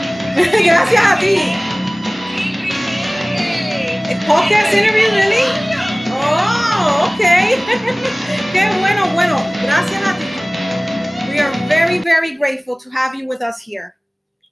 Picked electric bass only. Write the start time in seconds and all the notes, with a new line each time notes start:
0.03 B0
0.19 B0
0.54 B0
0.87 B0
1.04 B0
1.20 B0
1.37 B0
1.54 D1
1.70 B0
1.88 B0
2.03 B0
2.37 B0
2.54 B0
2.70 B0
2.88 B0
3.04 E1
3.21 B0
3.36 A1
3.54 B0
3.71 B0
3.87 B0
4.05 B0
4.22 G1
4.38 B0
4.55 B0
4.72 B0
4.89 E1
5.05 B0
5.22 F#1
5.39 B0
5.55 B0
5.88 B0
6.22 B0
6.38 B0
6.55 B0
6.72 B0
6.89 D1
7.05 B0
7.21 B0
7.37 B0
7.72 B0
7.89 B0
8.05 B0
8.22 B0
8.38 E1
8.55 B0
8.71 A1
8.88 B0
9.04 B0
9.21 B0
9.38 B0
9.55 G1
9.71 B0
9.88 B0
10.05 B0
10.21 E1
10.37 B0
10.54 F#1
10.71 B0
10.88 B0
11.21 B0
11.54 B0
11.70 B0
11.87 B0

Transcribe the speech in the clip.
Gracias a ti. Mi primer eh, Podcast interview, really? Oh, okay. Qué bueno, bueno. Gracias a ti. We are very, very grateful to have you with us here.